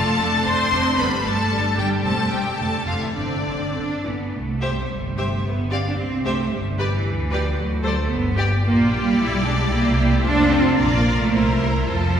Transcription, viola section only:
0.00 0.18 A3 medium
0.00 0.18 D4 soft
0.19 0.45 A3 soft
0.19 0.45 D4 soft
0.46 0.69 A3 medium
0.46 0.70 D4 soft
0.71 0.97 A3 soft
0.71 0.97 D4 medium
0.98 1.23 G3 medium
0.98 1.22 D4 medium
1.24 1.48 G3 soft
1.24 1.49 D4 soft
1.50 1.75 G3 soft
1.50 1.75 D4 soft
1.76 2.02 G3 soft
1.76 2.03 D4 medium
2.03 2.29 G3 soft
2.03 2.29 C4 soft
2.30 2.58 G3 soft
2.30 2.58 C4 soft
2.59 2.86 D3 soft
2.59 2.86 A3 soft
2.87 3.15 D3 soft
2.87 3.16 A3 soft
3.16 3.44 D3 soft
3.16 3.44 C4 soft
3.45 3.73 D3 soft
3.45 3.75 C4 soft
3.75 3.83 D3 soft
4.04 4.12 E3 soft
4.61 4.75 G4 soft
5.17 5.30 G4 soft
5.70 5.83 G4 soft
6.25 6.37 G4 medium
6.78 6.91 G4 soft
7.31 7.44 G4 medium
7.84 7.96 A4 medium
8.35 8.48 G4 medium
8.62 9.12 F4 medium
9.17 9.43 E4 medium
9.44 9.70 D4 medium
9.68 10.22 E4 medium
10.22 10.76 F4 medium
10.77 11.28 F4 medium
11.32 11.88 E4 medium
11.89 12.19 F4 medium

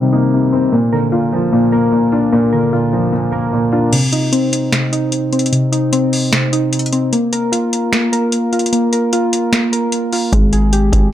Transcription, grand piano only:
0.00 0.33 C3 medium
0.00 0.32 D#3 medium
0.00 0.74 G3 medium
0.00 0.13 A#3 medium
0.00 0.53 C4 medium
0.13 0.73 A#3 medium
0.33 0.73 C3 medium
0.53 0.73 C4 medium
0.72 1.11 A#2 medium
0.92 1.92 D3 medium
1.12 1.51 A#2 medium
1.33 2.33 F3 medium
1.53 1.90 A#2 medium
1.73 2.73 A#3 loud
1.92 2.31 A#2 medium
2.12 3.12 D4 medium
2.32 2.71 A#2 loud
2.53 3.53 D3 medium
2.73 3.11 A#2 medium
2.93 3.93 F3 medium
3.13 3.51 A#2 medium
3.32 3.92 A#3 medium
3.53 3.93 A#2 medium
3.72 3.92 D4 medium

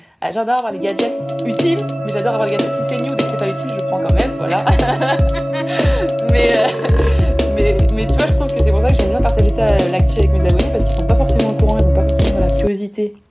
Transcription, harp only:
0.69 0.99 C#4 medium
0.79 1.39 E4 medium
0.89 1.49 C#5 medium
0.99 1.69 C#4 medium
1.19 1.58 C#3 medium
1.39 2.39 E4 medium
1.49 1.89 C#5 medium
1.59 2.78 C#3 medium
1.69 1.78 C#4 medium
1.79 1.99 C#4 medium
1.89 2.49 C#5 medium
1.99 2.09 C#4 medium
2.09 2.29 C#4 medium
2.29 2.59 C#4 medium
2.39 2.99 E4 medium
2.49 3.09 C#5 medium
2.59 3.29 C#4 medium
2.79 3.18 C#3 medium
2.99 3.99 E4 medium
3.09 3.49 C#5 medium
3.19 4.38 C#3 medium
3.29 3.39 C#4 medium
3.39 3.59 C#4 medium
3.49 4.09 C#5 medium
3.59 3.69 C#4 medium
3.69 3.89 C#4 medium
3.89 4.19 C#4 medium
3.99 4.59 E4 medium
4.09 4.69 C#5 medium
4.19 4.89 C#4 medium
4.39 4.78 C#3 medium
4.59 5.59 E4 medium
4.69 5.09 C#5 medium
4.79 5.98 C#3 loud
4.89 4.99 C#4 medium
4.99 5.19 C#4 medium
5.09 5.69 C#5 medium
5.19 5.29 C#4 medium
5.29 5.49 C#4 medium
5.49 5.79 C#4 medium
5.59 6.19 E4 medium
5.69 6.29 C#5 medium
5.79 6.69 C#4 medium
5.99 7.04 C#3 medium
6.19 7.19 E4 medium
6.29 6.39 C#5 medium
6.39 7.29 C#5 loud
6.49 6.59 F#4 medium
6.59 9.03 F#4 medium
6.69 6.79 C#4 medium
6.79 6.89 C#4 medium
6.89 7.09 C#4 medium
7.09 7.39 C#4 medium
7.19 7.79 E4 medium
7.29 7.89 C#5 medium
7.39 8.09 C#4 loud
7.59 7.98 C#3 medium
7.79 8.79 E4 medium
7.89 8.29 C#5 medium
7.99 9.18 C#3 medium
8.09 8.19 C#4 medium
8.19 8.39 C#4 medium
8.29 8.89 C#5 medium
8.39 8.49 C#4 medium
8.49 8.69 C#4 medium
8.69 8.99 C#4 medium
8.79 9.39 E4 medium
8.89 9.49 C#5 medium
8.99 9.69 C#4 loud
9.19 9.58 C#3 medium
9.39 10.39 E4 medium
9.49 9.89 C#5 medium
9.59 10.78 C#3 loud
9.69 9.79 C#4 medium
9.79 9.99 C#4 medium
9.89 10.49 C#5 medium
9.99 10.09 C#4 medium
10.09 10.29 C#4 medium
10.29 10.59 C#4 medium
10.39 10.99 E4 loud
10.49 11.09 C#5 medium
10.59 11.29 C#4 loud
10.79 11.18 C#3 medium
10.99 11.99 E4 medium
11.09 11.49 C#5 medium
11.19 12.38 C#3 medium
11.29 11.39 C#4 medium
11.39 11.59 C#4 medium
11.49 12.09 C#5 medium
11.59 11.69 C#4 medium
11.69 11.89 C#4 medium
11.89 12.19 C#4 medium
11.99 12.59 E4 medium
12.09 12.67 C#5 medium
12.19 12.67 C#4 loud
12.39 12.67 C#3 medium
12.59 12.67 E4 medium

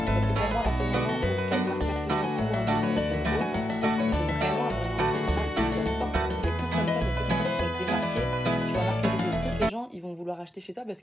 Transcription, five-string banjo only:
0.00 0.20 E4 medium
0.00 0.34 A4 medium
0.08 0.49 B4 medium
0.23 0.63 C#4 medium
0.36 0.65 A4 medium
0.51 0.65 B4 medium
0.64 1.06 B3 medium
0.80 1.08 F#4 medium
0.94 1.35 B4 medium
1.09 1.49 F#4 medium
1.23 1.50 B3 medium
1.38 1.66 B4 medium
1.52 1.80 B3 medium
1.67 1.81 B4 medium
1.80 2.53 D4 medium
1.96 2.24 F#4 soft
2.10 2.51 B4 medium
2.25 2.67 F#4 medium
2.39 3.54 F#3 medium
2.54 2.96 D4 medium
2.67 3.11 F#4 medium
2.83 3.23 B4 medium
2.96 3.69 D4 medium
3.12 3.40 F#4 medium
3.25 3.66 B4 medium
3.41 3.82 F#4 medium
3.54 4.94 F#3 medium
3.69 4.12 D4 medium
3.83 4.40 F#4 medium
3.98 4.38 B4 medium
4.12 4.53 D4 medium
4.41 4.69 F#4 medium
4.56 4.96 D4 medium
4.70 4.84 F#4 medium
4.85 5.25 F#4 medium
4.99 5.40 B4 medium
5.14 5.26 D4 medium
5.28 5.69 D4 medium
5.43 5.55 F#4 soft
5.56 5.84 F#4 medium
5.72 6.12 D4 medium
5.86 6.00 F#4 medium
6.01 6.41 F#4 medium
6.15 6.43 B4 medium
6.30 6.43 D4 medium
6.44 6.85 G#4 medium
6.59 6.99 B3 medium
6.73 7.01 E4 medium
6.88 7.16 B4 medium
7.01 7.88 E4 medium
7.17 7.44 B4 medium
7.30 7.58 G#4 medium
7.46 7.85 B4 medium
7.59 8.00 G#4 medium
7.74 8.14 B3 soft
7.88 8.16 E4 medium
8.03 8.31 B4 medium
8.17 8.58 E4 medium
8.33 8.60 B4 medium
8.46 8.75 G#4 medium
8.61 8.75 B4 medium
8.75 8.81 B3 medium
8.81 9.04 C#4 medium
9.04 9.45 B4 medium
9.19 9.59 A4 medium
9.33 9.70 A3 medium
9.48 9.70 C#4 medium
9.61 9.70 A4 medium

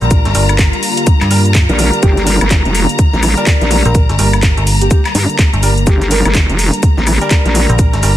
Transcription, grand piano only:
0.00 0.33 G3 medium
0.00 0.33 D4 medium
0.00 0.33 A#4 loud
0.35 0.42 G3 medium
0.35 0.42 D4 medium
0.35 0.42 A#4 loud
1.31 1.38 G3 medium
1.31 1.38 D4 medium
1.31 1.38 A#4 loud
1.69 1.77 G3 medium
1.69 1.77 D4 medium
1.69 1.77 A#4 medium
1.79 2.25 G3 medium
1.79 2.25 D4 medium
1.79 2.25 A#4 medium
2.27 2.38 G3 medium
2.27 2.38 D4 medium
2.27 2.38 A#4 medium
3.37 4.17 G3 medium
3.37 4.17 D4 medium
3.37 4.17 A#4 loud
4.19 4.26 G3 medium
4.19 4.26 D4 medium
4.19 4.26 A#4 loud
5.63 5.70 G3 medium
5.63 5.70 D4 medium
5.63 5.70 A#4 loud
6.11 6.22 G3 medium
6.11 6.22 D4 medium
6.11 6.22 A#4 loud
7.21 8.01 G3 medium
7.21 8.01 D4 medium
7.21 8.01 A#4 loud
8.03 8.10 G3 medium
8.03 8.10 D4 medium
8.03 8.10 A#4 loud

